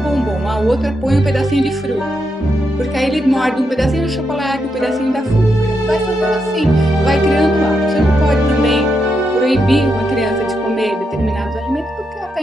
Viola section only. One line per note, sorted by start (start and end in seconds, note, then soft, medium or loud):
1.07 1.95 G4 medium
1.99 2.44 D#4 medium
2.44 3.81 D4 medium
3.81 5.26 C4 medium
5.29 6.66 A4 medium
6.65 7.54 G4 loud
7.55 8.03 D#4 medium
8.02 9.02 D4 medium
9.02 9.54 F#4 medium
9.55 11.17 G4 medium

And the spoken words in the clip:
bombom, a outra põe um pedacinho de fruta. Porque aí ele morde um pedacinho de chocolate, um pedacinho da fruta. Vai fazendo assim, vai criando um hábito. Você não pode também proibir uma criança de comer determinados alimentos porque ela está